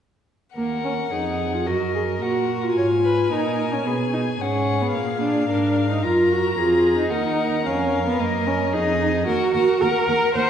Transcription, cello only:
0.56 D#2
1.12 F2
1.67 F#2
2.22 A#2
2.77 G#2
3.31 A#2
3.86 B2
4.40 G#2
4.95 A#2
5.48 G#2
6.03 F#2
6.57 F2
7.11 D#2
7.66 F2
8.20 F#2
8.73 F2
9.27 D#2
9.54 D#2
9.82 D#2
10.08 D#2
10.35 D#2

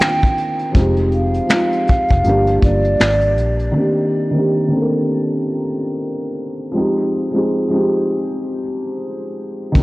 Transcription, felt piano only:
Already playing: D#3 A#3 C4 D4 F4 A#4
0.72 F3 G#3 C4
0.77 D#4 G4
1.47 F3 G#3 C4
1.52 D#4 F4
2.22 F3 G3 A#3
2.27 D4 G4
2.59 F3 G3 A#3
2.65 D4 G4
3.72 D#3 A#3 C4
3.77 D4 G4
4.31 D#3 A#3 C4
4.36 D4 G4
4.68 D#3 A#3 C4
4.74 D4 A4
4.82 A#4
6.72 F3 G#3 C4
6.77 D#4 G4
7.31 F3 G#3 C4
7.36 D#4 G#4
7.68 F3 G#3 C4
7.74 D#4 G4
9.72 D#3 A#3 C4
9.77 D4 G4

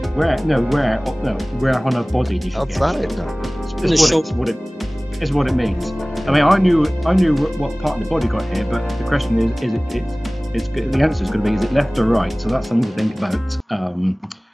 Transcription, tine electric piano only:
0.03 G#3 C#4 G#4 F#5
0.54 G#3 C#4 G#4 F#5
2.75 G#3 C4 D#4 G4
3.26 G#3 C4 D#4 G4
5.48 A3 D4 E4 F4
5.99 A3 D4 E4 F4
8.21 A#3 C4 D4 F4
8.72 A#3 C4 D4 F4
10.93 G#3 C#4 G#4 F#5
11.45 G#3 C#4 G#4 F#5

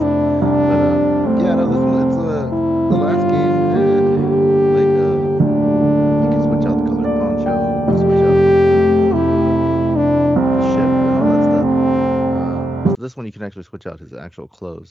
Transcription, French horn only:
0.02 D4
0.43 D4
1.26 C4
1.69 C4
2.52 E4
2.92 F4
3.76 G4
4.18 G4
5.41 D4
7.89 G4
9.14 E4
9.96 D4
10.38 C4
11.22 D4
11.64 C4
12.87 G4

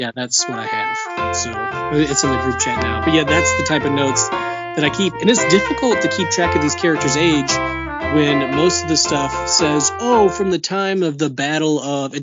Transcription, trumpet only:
0.39 F4
0.53 G4
0.64 A4
1.06 F4
1.54 G4
1.72 F4
2.10 G4
2.60 A4
2.76 G4
3.27 C5
3.69 A#4
3.81 A4
4.16 G4
4.34 F4
5.13 A#4
5.39 C5
5.66 A#4
5.92 C5
6.19 A#4
6.41 A4
6.68 F4
6.80 G4
6.94 A4
7.33 F4
7.47 E4
7.87 D4
8.00 E4
8.25 F4
9.08 A4
9.59 G4
10.15 F4

